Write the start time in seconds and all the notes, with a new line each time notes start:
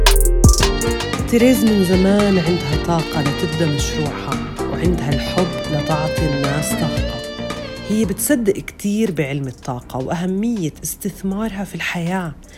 0.59 G1 G3 A#3 D4 F4 G4 A#4, kick, closed hi-hat
0.76 muted clean electric guitar stroke
0.87 A#3, kick, closed hi-hat
1.01 G1
1.13 G1 C4, cross-stick, closed hi-hat
1.28 closed hi-hat
1.40 G1 D5, muted clean electric guitar stroke, closed hi-hat
1.55 D4
1.67 G1 A#4, muted clean electric guitar stroke, closed hi-hat
1.93 G2 C4 A4, kick, closed hi-hat
2.09 A#3
2.19 G1 G4, muted clean electric guitar stroke, cross-stick, closed hi-hat
2.35 F3
2.46 G1 G3 A4, closed hi-hat
2.72 G1 G3 A#3 D4 F4 G4 A#4, kick, closed hi-hat
2.99 A#4, muted clean electric guitar stroke, closed hi-hat
3.14 G1 A#3
3.26 G1 C4, cross-stick, closed hi-hat
3.40 closed hi-hat
3.52 G1, muted clean electric guitar stroke, closed hi-hat
3.67 D4
3.79 G1, muted clean electric guitar stroke, kick, closed hi-hat
3.93 A#3
4.06 G2 C4, closed hi-hat
4.32 G1 A#3, cross-stick, closed hi-hat
4.47 muted clean electric guitar stroke
4.58 C2 A#3 C4 E4 G4, closed hi-hat
4.73 A#3
4.85 C4, kick, closed hi-hat
5.00 muted clean electric guitar stroke
5.12 A#3 D5, kick, closed hi-hat
5.27 C2
5.38 C2 C4, cross-stick, closed hi-hat
5.53 closed hi-hat
5.64 C2, muted clean electric guitar stroke, closed hi-hat
5.79 D4
5.91 C2 C5, muted clean electric guitar stroke, closed hi-hat
6.18 C3 C4 C5, kick, closed hi-hat
6.33 A#3
6.44 C2 E5, muted clean electric guitar stroke, cross-stick, closed hi-hat
6.59 G3
6.70 A#1 A3 A#3 D4 F4 A4, closed hi-hat
6.97 A#3 D5, kick, closed hi-hat
7.24 muted clean electric guitar stroke, closed hi-hat
7.39 A#1 A#3
7.50 A#1 C4, cross-stick, closed hi-hat
7.68 C5
7.76 A#1, muted clean electric guitar stroke, closed hi-hat
7.92 D4
8.03 A#1, muted clean electric guitar stroke, kick, closed hi-hat, high tom
8.18 A#3
8.30 A#2 C4, closed hi-hat, mid tom
8.56 A#1 A#3, closed hi-hat, mid tom
8.71 muted clean electric guitar stroke, mid tom
8.83 A#1, closed hi-hat, floor tom
8.98 A#3, floor tom